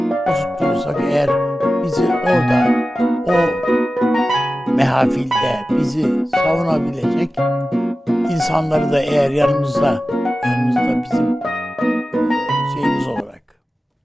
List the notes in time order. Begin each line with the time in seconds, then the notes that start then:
Already playing: F#3 A#3 D#4 F4
0.11 D5 F5
0.26 F#2 C#5 F#5
0.54 F#5
0.60 F#3 A#3 C#4 F4 C#5 F5
0.94 F#3 A#3 C#4 A#4 D#5
0.98 F4
1.28 C#3 A#4 C#5
1.60 F#3 A#3 C#4 A#4 C#5
1.65 F4
1.93 F#3 A#4
1.97 A#3 C#4 F4 F#4
2.10 D#5 F#5
2.26 D#5 G#5
2.32 B2
2.41 G#5
2.49 G#5
2.53 F5
2.61 A#3 B3 F#5
2.66 D#4 F#4 D#5
2.96 A#3 B3 F5
3.00 D#4 F#4 B4
3.29 D#5
3.33 F#2 B4
3.63 A#3 B3 D#5
3.68 D#4 F#4 B4
3.97 B4
4.01 A#3 B3 D#4 F#4
4.14 F#5 A#5
4.29 B5
4.34 C#3 G#5
4.66 G#3 B3 C#4 F4
5.01 G#3 B3 C#4 F4
5.31 B5
5.36 G#2 G#5
5.69 G#3 B3 C#4 F4
6.02 G#3 B3 C#4 F4
6.33 F#2 C#5 F#5
6.69 F#3 A#3 C#4 F4
7.03 F#3 A#3 C#4 F4
7.37 C#3 C#5 F5
7.72 F#3 A#3 C#4 F4
8.07 F#3 A#3 C#4 F4
8.25 F5
8.40 F#2 F#5
8.74 F#3 A#3 C#4 F4 F5
9.08 F#3 A#3 C#4 F4 D#5
9.42 C#3 C#5
9.75 F#3 A#3 C#4 F4 C#5
10.09 F#3 A#3 C#4 F4 A#4
10.25 F#5
10.43 B2 G#5
10.76 F#3 A#3 B3 D#4 F#5
11.11 F#3 A#3 B3 D#4 F5
11.41 D#5 F5
11.45 F#2
11.79 F#3 A#3 B3 D#4 D#5
12.13 F#3 A#3 B3 D#4 B4
12.30 A#5
12.49 C#3 B5
12.83 G#3 B3 C#4 F4 A#5
13.16 G#3 G#5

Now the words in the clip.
oturturursak eğer bizi orada o mehafilde bizi savunabilecek insanları da eğer yanımızda yanımızda bizim e, şeyimiz olarak